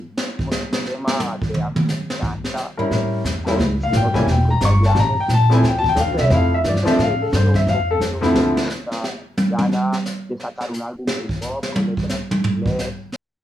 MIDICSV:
0, 0, Header, 1, 5, 480
1, 0, Start_track
1, 0, Key_signature, -1, "minor"
1, 0, Tempo, 340716
1, 255, Time_signature, 4, 2, 24, 8
1, 18541, End_track
2, 0, Start_track
2, 0, Title_t, "Grand piano"
2, 0, Program_c, 0, 0
2, 3909, Note_on_c, 0, 61, 67
2, 3909, Note_on_c, 0, 70, 68
2, 3910, Note_on_c, 0, 55, 67
2, 3917, Note_on_c, 0, 64, 76
2, 4536, Note_off_c, 0, 55, 0
2, 4536, Note_off_c, 0, 61, 0
2, 4536, Note_off_c, 0, 70, 0
2, 4540, Note_off_c, 0, 64, 0
2, 4875, Note_on_c, 0, 55, 70
2, 4877, Note_on_c, 0, 58, 64
2, 4892, Note_on_c, 0, 64, 74
2, 4894, Note_on_c, 0, 61, 61
2, 5037, Note_off_c, 0, 55, 0
2, 5037, Note_off_c, 0, 58, 0
2, 5045, Note_off_c, 0, 64, 0
2, 5046, Note_off_c, 0, 61, 0
2, 5401, Note_on_c, 0, 77, 90
2, 5552, Note_off_c, 0, 77, 0
2, 5586, Note_on_c, 0, 79, 87
2, 5819, Note_on_c, 0, 55, 72
2, 5830, Note_on_c, 0, 58, 65
2, 5832, Note_on_c, 0, 64, 76
2, 5833, Note_on_c, 0, 61, 70
2, 5851, Note_on_c, 0, 80, 96
2, 5856, Note_off_c, 0, 79, 0
2, 5988, Note_off_c, 0, 55, 0
2, 5994, Note_off_c, 0, 58, 0
2, 5995, Note_off_c, 0, 61, 0
2, 5995, Note_off_c, 0, 64, 0
2, 6017, Note_off_c, 0, 80, 0
2, 6076, Note_on_c, 0, 79, 74
2, 6340, Note_off_c, 0, 79, 0
2, 6346, Note_on_c, 0, 82, 90
2, 6504, Note_off_c, 0, 82, 0
2, 6552, Note_on_c, 0, 85, 112
2, 6818, Note_off_c, 0, 85, 0
2, 6842, Note_on_c, 0, 81, 92
2, 6992, Note_off_c, 0, 81, 0
2, 7034, Note_on_c, 0, 82, 99
2, 7299, Note_off_c, 0, 82, 0
2, 7331, Note_on_c, 0, 79, 88
2, 7477, Note_off_c, 0, 79, 0
2, 7521, Note_on_c, 0, 81, 102
2, 7744, Note_on_c, 0, 53, 71
2, 7745, Note_on_c, 0, 57, 67
2, 7754, Note_on_c, 0, 60, 71
2, 7761, Note_on_c, 0, 64, 79
2, 7782, Note_off_c, 0, 81, 0
2, 7801, Note_on_c, 0, 80, 94
2, 7910, Note_off_c, 0, 53, 0
2, 7910, Note_off_c, 0, 57, 0
2, 7914, Note_off_c, 0, 60, 0
2, 7918, Note_off_c, 0, 64, 0
2, 7951, Note_off_c, 0, 80, 0
2, 8001, Note_on_c, 0, 79, 74
2, 8123, Note_off_c, 0, 79, 0
2, 8150, Note_on_c, 0, 81, 101
2, 8277, Note_off_c, 0, 81, 0
2, 8298, Note_on_c, 0, 79, 89
2, 8431, Note_off_c, 0, 79, 0
2, 8439, Note_on_c, 0, 77, 83
2, 8720, Note_off_c, 0, 77, 0
2, 8741, Note_on_c, 0, 76, 93
2, 8877, Note_on_c, 0, 53, 52
2, 8881, Note_on_c, 0, 57, 50
2, 8888, Note_on_c, 0, 60, 48
2, 8892, Note_on_c, 0, 64, 64
2, 8900, Note_off_c, 0, 76, 0
2, 8935, Note_on_c, 0, 77, 95
2, 9156, Note_off_c, 0, 53, 0
2, 9159, Note_off_c, 0, 57, 0
2, 9162, Note_off_c, 0, 60, 0
2, 9164, Note_off_c, 0, 64, 0
2, 9208, Note_off_c, 0, 77, 0
2, 9219, Note_on_c, 0, 76, 91
2, 9378, Note_off_c, 0, 76, 0
2, 9417, Note_on_c, 0, 74, 83
2, 9648, Note_on_c, 0, 53, 82
2, 9656, Note_on_c, 0, 60, 77
2, 9657, Note_on_c, 0, 57, 80
2, 9660, Note_on_c, 0, 62, 90
2, 9684, Note_on_c, 0, 76, 86
2, 9688, Note_off_c, 0, 74, 0
2, 9820, Note_off_c, 0, 53, 0
2, 9824, Note_off_c, 0, 60, 0
2, 9825, Note_off_c, 0, 57, 0
2, 9826, Note_off_c, 0, 62, 0
2, 9850, Note_off_c, 0, 76, 0
2, 9896, Note_on_c, 0, 77, 91
2, 10168, Note_off_c, 0, 77, 0
2, 10170, Note_on_c, 0, 69, 61
2, 10333, Note_off_c, 0, 69, 0
2, 10364, Note_on_c, 0, 72, 77
2, 10641, Note_off_c, 0, 72, 0
2, 10646, Note_on_c, 0, 76, 81
2, 10811, Note_off_c, 0, 76, 0
2, 10835, Note_on_c, 0, 77, 96
2, 11116, Note_off_c, 0, 77, 0
2, 11140, Note_on_c, 0, 69, 91
2, 11238, Note_off_c, 0, 69, 0
2, 11566, Note_on_c, 0, 38, 81
2, 11572, Note_on_c, 0, 57, 71
2, 11577, Note_on_c, 0, 53, 73
2, 11580, Note_on_c, 0, 60, 80
2, 11585, Note_on_c, 0, 64, 95
2, 12058, Note_off_c, 0, 38, 0
2, 12061, Note_off_c, 0, 57, 0
2, 12064, Note_off_c, 0, 53, 0
2, 12065, Note_off_c, 0, 60, 0
2, 12068, Note_off_c, 0, 64, 0
2, 18541, End_track
3, 0, Start_track
3, 0, Title_t, "Upright bass"
3, 0, Program_c, 1, 32
3, 4094, Note_on_c, 1, 45, 75
3, 4561, Note_off_c, 1, 45, 0
3, 4570, Note_on_c, 1, 40, 88
3, 5039, Note_off_c, 1, 40, 0
3, 5049, Note_on_c, 1, 37, 89
3, 5518, Note_off_c, 1, 37, 0
3, 5531, Note_on_c, 1, 33, 90
3, 5682, Note_on_c, 1, 31, 55
3, 5703, Note_off_c, 1, 33, 0
3, 5836, Note_off_c, 1, 31, 0
3, 5844, Note_on_c, 1, 28, 65
3, 5998, Note_off_c, 1, 28, 0
3, 6008, Note_on_c, 1, 28, 81
3, 6477, Note_off_c, 1, 28, 0
3, 6490, Note_on_c, 1, 31, 94
3, 6958, Note_off_c, 1, 31, 0
3, 6971, Note_on_c, 1, 33, 90
3, 7247, Note_off_c, 1, 33, 0
3, 7443, Note_on_c, 1, 34, 81
3, 7913, Note_off_c, 1, 34, 0
3, 7928, Note_on_c, 1, 38, 78
3, 8390, Note_off_c, 1, 38, 0
3, 8399, Note_on_c, 1, 40, 92
3, 8553, Note_off_c, 1, 40, 0
3, 8553, Note_on_c, 1, 38, 59
3, 8705, Note_off_c, 1, 38, 0
3, 8713, Note_on_c, 1, 36, 72
3, 8870, Note_off_c, 1, 36, 0
3, 8879, Note_on_c, 1, 41, 89
3, 9350, Note_off_c, 1, 41, 0
3, 9360, Note_on_c, 1, 43, 79
3, 9647, Note_off_c, 1, 43, 0
3, 9836, Note_on_c, 1, 45, 80
3, 10308, Note_off_c, 1, 45, 0
3, 10320, Note_on_c, 1, 43, 102
3, 10790, Note_off_c, 1, 43, 0
3, 10801, Note_on_c, 1, 41, 94
3, 11270, Note_off_c, 1, 41, 0
3, 11278, Note_on_c, 1, 41, 77
3, 11748, Note_off_c, 1, 41, 0
3, 11773, Note_on_c, 1, 38, 80
3, 12064, Note_off_c, 1, 38, 0
3, 18541, End_track
4, 0, Start_track
4, 0, Title_t, "Muted upright bass strokes"
4, 7255, Note_on_c, 9, 29, 46
4, 7396, Note_off_c, 9, 29, 0
4, 9661, Note_on_c, 9, 29, 46
4, 9802, Note_off_c, 9, 29, 0
4, 18541, End_track
5, 0, Start_track
5, 0, Title_t, "Drums"
5, 246, Note_on_c, 9, 38, 83
5, 387, Note_off_c, 9, 38, 0
5, 550, Note_on_c, 9, 36, 69
5, 691, Note_off_c, 9, 36, 0
5, 722, Note_on_c, 9, 44, 55
5, 725, Note_on_c, 9, 38, 90
5, 863, Note_off_c, 9, 44, 0
5, 866, Note_off_c, 9, 38, 0
5, 1023, Note_on_c, 9, 38, 80
5, 1164, Note_off_c, 9, 38, 0
5, 1203, Note_on_c, 9, 38, 44
5, 1344, Note_off_c, 9, 38, 0
5, 1514, Note_on_c, 9, 38, 99
5, 1655, Note_off_c, 9, 38, 0
5, 1687, Note_on_c, 9, 44, 51
5, 1690, Note_on_c, 9, 48, 85
5, 1828, Note_off_c, 9, 44, 0
5, 1831, Note_off_c, 9, 48, 0
5, 1996, Note_on_c, 9, 36, 74
5, 2136, Note_off_c, 9, 36, 0
5, 2171, Note_on_c, 9, 47, 84
5, 2312, Note_off_c, 9, 47, 0
5, 2480, Note_on_c, 9, 47, 94
5, 2621, Note_off_c, 9, 47, 0
5, 2655, Note_on_c, 9, 44, 55
5, 2658, Note_on_c, 9, 38, 42
5, 2796, Note_off_c, 9, 44, 0
5, 2799, Note_off_c, 9, 38, 0
5, 2958, Note_on_c, 9, 38, 92
5, 3099, Note_off_c, 9, 38, 0
5, 3136, Note_on_c, 9, 36, 78
5, 3277, Note_off_c, 9, 36, 0
5, 3442, Note_on_c, 9, 38, 42
5, 3583, Note_off_c, 9, 38, 0
5, 3619, Note_on_c, 9, 44, 52
5, 3621, Note_on_c, 9, 38, 41
5, 3760, Note_off_c, 9, 44, 0
5, 3762, Note_off_c, 9, 38, 0
5, 3928, Note_on_c, 9, 43, 45
5, 4069, Note_off_c, 9, 43, 0
5, 4097, Note_on_c, 9, 36, 22
5, 4105, Note_on_c, 9, 25, 47
5, 4105, Note_on_c, 9, 38, 46
5, 4238, Note_off_c, 9, 36, 0
5, 4245, Note_off_c, 9, 38, 0
5, 4577, Note_on_c, 9, 36, 21
5, 4581, Note_on_c, 9, 44, 57
5, 4584, Note_on_c, 9, 38, 59
5, 4718, Note_off_c, 9, 36, 0
5, 4722, Note_off_c, 9, 44, 0
5, 4725, Note_off_c, 9, 38, 0
5, 4884, Note_on_c, 9, 38, 38
5, 5025, Note_off_c, 9, 38, 0
5, 5057, Note_on_c, 9, 36, 25
5, 5062, Note_off_c, 9, 25, 0
5, 5062, Note_on_c, 9, 25, 51
5, 5062, Note_on_c, 9, 38, 45
5, 5198, Note_off_c, 9, 36, 0
5, 5203, Note_off_c, 9, 38, 0
5, 5536, Note_on_c, 9, 36, 17
5, 5538, Note_on_c, 9, 44, 57
5, 5541, Note_on_c, 9, 38, 67
5, 5677, Note_off_c, 9, 36, 0
5, 5679, Note_off_c, 9, 44, 0
5, 5682, Note_off_c, 9, 38, 0
5, 5838, Note_on_c, 9, 36, 57
5, 5844, Note_on_c, 9, 38, 42
5, 5979, Note_off_c, 9, 36, 0
5, 5985, Note_off_c, 9, 38, 0
5, 6013, Note_on_c, 9, 36, 27
5, 6022, Note_off_c, 9, 25, 0
5, 6022, Note_on_c, 9, 25, 39
5, 6022, Note_on_c, 9, 38, 41
5, 6154, Note_off_c, 9, 36, 0
5, 6163, Note_off_c, 9, 38, 0
5, 6493, Note_on_c, 9, 36, 26
5, 6493, Note_on_c, 9, 44, 64
5, 6496, Note_on_c, 9, 38, 65
5, 6633, Note_off_c, 9, 36, 0
5, 6634, Note_off_c, 9, 44, 0
5, 6637, Note_off_c, 9, 38, 0
5, 6807, Note_on_c, 9, 38, 37
5, 6947, Note_off_c, 9, 38, 0
5, 6975, Note_on_c, 9, 36, 26
5, 6981, Note_off_c, 9, 25, 0
5, 6981, Note_on_c, 9, 25, 55
5, 6981, Note_on_c, 9, 38, 47
5, 7115, Note_off_c, 9, 36, 0
5, 7122, Note_off_c, 9, 38, 0
5, 7450, Note_on_c, 9, 36, 21
5, 7455, Note_on_c, 9, 44, 54
5, 7457, Note_on_c, 9, 38, 63
5, 7591, Note_off_c, 9, 36, 0
5, 7595, Note_off_c, 9, 44, 0
5, 7598, Note_off_c, 9, 38, 0
5, 7763, Note_on_c, 9, 38, 42
5, 7903, Note_off_c, 9, 38, 0
5, 7931, Note_on_c, 9, 36, 21
5, 7941, Note_off_c, 9, 25, 0
5, 7941, Note_on_c, 9, 25, 50
5, 7941, Note_on_c, 9, 38, 47
5, 8072, Note_off_c, 9, 36, 0
5, 8082, Note_off_c, 9, 38, 0
5, 8231, Note_on_c, 9, 36, 74
5, 8372, Note_off_c, 9, 36, 0
5, 8402, Note_on_c, 9, 44, 58
5, 8404, Note_on_c, 9, 36, 24
5, 8404, Note_on_c, 9, 38, 59
5, 8543, Note_off_c, 9, 44, 0
5, 8545, Note_off_c, 9, 36, 0
5, 8545, Note_off_c, 9, 38, 0
5, 8699, Note_on_c, 9, 38, 40
5, 8840, Note_off_c, 9, 38, 0
5, 8878, Note_off_c, 9, 25, 0
5, 8878, Note_on_c, 9, 25, 49
5, 8878, Note_on_c, 9, 38, 52
5, 8882, Note_on_c, 9, 36, 20
5, 9019, Note_off_c, 9, 38, 0
5, 9023, Note_off_c, 9, 36, 0
5, 9357, Note_on_c, 9, 44, 47
5, 9360, Note_on_c, 9, 38, 63
5, 9362, Note_on_c, 9, 36, 16
5, 9498, Note_off_c, 9, 44, 0
5, 9501, Note_off_c, 9, 38, 0
5, 9503, Note_off_c, 9, 36, 0
5, 9522, Note_on_c, 9, 38, 30
5, 9663, Note_off_c, 9, 38, 0
5, 9665, Note_on_c, 9, 38, 43
5, 9683, Note_off_c, 9, 38, 0
5, 9683, Note_on_c, 9, 38, 48
5, 9824, Note_off_c, 9, 38, 0
5, 9842, Note_on_c, 9, 36, 25
5, 9844, Note_off_c, 9, 25, 0
5, 9844, Note_on_c, 9, 25, 54
5, 9844, Note_on_c, 9, 38, 47
5, 9983, Note_off_c, 9, 36, 0
5, 9985, Note_off_c, 9, 38, 0
5, 10322, Note_on_c, 9, 36, 20
5, 10325, Note_on_c, 9, 44, 55
5, 10327, Note_on_c, 9, 38, 61
5, 10462, Note_off_c, 9, 36, 0
5, 10465, Note_off_c, 9, 44, 0
5, 10468, Note_off_c, 9, 38, 0
5, 10626, Note_on_c, 9, 36, 63
5, 10629, Note_on_c, 9, 38, 41
5, 10767, Note_off_c, 9, 36, 0
5, 10769, Note_off_c, 9, 38, 0
5, 10806, Note_on_c, 9, 36, 19
5, 10812, Note_off_c, 9, 25, 0
5, 10812, Note_on_c, 9, 25, 52
5, 10812, Note_on_c, 9, 38, 47
5, 10947, Note_off_c, 9, 36, 0
5, 10953, Note_off_c, 9, 38, 0
5, 11286, Note_on_c, 9, 36, 22
5, 11286, Note_on_c, 9, 44, 59
5, 11288, Note_on_c, 9, 38, 65
5, 11426, Note_off_c, 9, 44, 0
5, 11427, Note_off_c, 9, 36, 0
5, 11429, Note_off_c, 9, 38, 0
5, 11593, Note_on_c, 9, 38, 48
5, 11734, Note_off_c, 9, 38, 0
5, 11770, Note_on_c, 9, 38, 93
5, 11911, Note_off_c, 9, 38, 0
5, 12075, Note_on_c, 9, 38, 93
5, 12143, Note_off_c, 9, 25, 0
5, 12216, Note_off_c, 9, 38, 0
5, 12252, Note_on_c, 9, 44, 51
5, 12255, Note_on_c, 9, 38, 43
5, 12393, Note_off_c, 9, 44, 0
5, 12396, Note_off_c, 9, 38, 0
5, 12560, Note_on_c, 9, 38, 46
5, 12701, Note_off_c, 9, 38, 0
5, 12734, Note_on_c, 9, 38, 51
5, 12875, Note_off_c, 9, 38, 0
5, 13206, Note_on_c, 9, 44, 50
5, 13209, Note_on_c, 9, 48, 91
5, 13347, Note_off_c, 9, 44, 0
5, 13350, Note_off_c, 9, 48, 0
5, 13504, Note_on_c, 9, 48, 94
5, 13645, Note_off_c, 9, 48, 0
5, 13690, Note_on_c, 9, 38, 33
5, 13830, Note_off_c, 9, 38, 0
5, 13983, Note_on_c, 9, 38, 40
5, 14124, Note_off_c, 9, 38, 0
5, 14167, Note_on_c, 9, 44, 53
5, 14170, Note_on_c, 9, 38, 42
5, 14308, Note_off_c, 9, 44, 0
5, 14311, Note_off_c, 9, 38, 0
5, 14646, Note_on_c, 9, 38, 35
5, 14787, Note_off_c, 9, 38, 0
5, 14942, Note_on_c, 9, 38, 44
5, 15083, Note_off_c, 9, 38, 0
5, 15123, Note_on_c, 9, 44, 58
5, 15264, Note_off_c, 9, 44, 0
5, 15601, Note_on_c, 9, 38, 91
5, 15742, Note_off_c, 9, 38, 0
5, 15909, Note_on_c, 9, 36, 67
5, 16050, Note_off_c, 9, 36, 0
5, 16083, Note_on_c, 9, 44, 54
5, 16086, Note_on_c, 9, 38, 37
5, 16224, Note_off_c, 9, 44, 0
5, 16227, Note_off_c, 9, 38, 0
5, 16383, Note_on_c, 9, 38, 91
5, 16524, Note_off_c, 9, 38, 0
5, 16562, Note_on_c, 9, 48, 97
5, 16703, Note_off_c, 9, 48, 0
5, 16867, Note_on_c, 9, 36, 66
5, 17008, Note_off_c, 9, 36, 0
5, 17036, Note_on_c, 9, 44, 55
5, 17039, Note_on_c, 9, 38, 47
5, 17177, Note_off_c, 9, 44, 0
5, 17180, Note_off_c, 9, 38, 0
5, 17345, Note_on_c, 9, 48, 96
5, 17486, Note_off_c, 9, 48, 0
5, 17526, Note_on_c, 9, 43, 92
5, 17667, Note_off_c, 9, 43, 0
5, 17832, Note_on_c, 9, 36, 82
5, 17972, Note_off_c, 9, 36, 0
5, 18012, Note_on_c, 9, 44, 50
5, 18015, Note_on_c, 9, 38, 42
5, 18153, Note_off_c, 9, 44, 0
5, 18156, Note_off_c, 9, 38, 0
5, 18488, Note_on_c, 9, 38, 42
5, 18541, Note_off_c, 9, 38, 0
5, 18541, End_track
0, 0, End_of_file